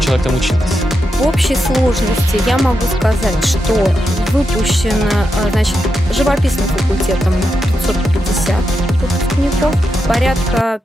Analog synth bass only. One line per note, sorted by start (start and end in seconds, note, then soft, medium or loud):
0.18 0.26 F1 medium
0.29 0.36 F1 loud
0.39 0.47 F1 medium
0.60 0.68 F1 medium
0.71 0.78 F2 loud
0.81 0.89 F#1 medium
1.02 1.10 D#1 medium
1.13 1.20 F1 loud
1.23 1.31 F1 loud
1.44 1.52 F1 medium
1.55 1.62 F1 loud
1.65 1.73 F1 medium
1.86 1.94 F1 medium
1.97 2.04 F1 loud
2.07 2.15 F1 medium
2.28 2.35 F1 medium
2.39 2.46 F1 loud
2.49 2.56 F2 medium
2.70 2.77 F1 medium
2.81 2.88 F1 loud
2.91 2.98 F1 loud
3.12 3.19 F1 medium
3.23 3.30 F1 loud
3.33 3.40 F1 medium
3.54 3.61 F1 medium
3.65 3.72 F1 loud
3.75 3.82 F1 medium
3.96 4.03 F1 medium
4.06 4.14 F2 loud
4.17 4.24 F#1 medium
4.38 4.45 D#1 medium
4.48 4.56 F1 loud
4.59 4.66 F1 loud
4.80 4.87 F1 medium
4.90 4.98 F1 loud
5.01 5.08 F1 medium
5.22 5.29 F1 medium
5.32 5.40 F1 loud
5.43 5.50 F1 loud
5.64 5.71 F1 medium
5.74 5.82 F2 loud
5.85 5.92 F#1 medium
6.06 6.13 D#1 medium
6.16 6.24 F1 loud
6.27 6.34 F1 loud
6.48 6.55 F1 medium
6.58 6.66 F1 loud
6.69 6.76 F1 medium
6.90 6.97 F1 medium
7.00 7.08 F1 loud
7.11 7.18 F1 medium
7.32 7.39 F1 medium
7.42 7.49 F2 loud
7.53 7.60 F#1 medium
7.74 7.81 D#1 medium
7.84 7.91 F1 loud
7.95 8.02 F1 medium
8.16 8.23 F1 medium
8.26 8.33 F1 loud
8.37 8.44 F1 medium
8.57 8.65 F1 medium
8.68 8.75 F1 loud
8.78 8.86 F1 medium
8.99 9.07 F1 medium
9.10 9.17 F2 loud
9.20 9.28 F#1 medium
9.41 9.49 D#1 medium
9.52 9.59 F1 loud
9.62 9.70 F1 medium
9.83 9.91 F1 medium
9.94 10.01 F1 loud
10.04 10.12 F1 medium
10.25 10.33 F1 medium
10.36 10.43 F1 loud
10.46 10.54 F1 medium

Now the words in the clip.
человек там училось? В общей сложности я могу сказать, что выпущено, а, значит, живописным факультетом 550 выпускников, порядка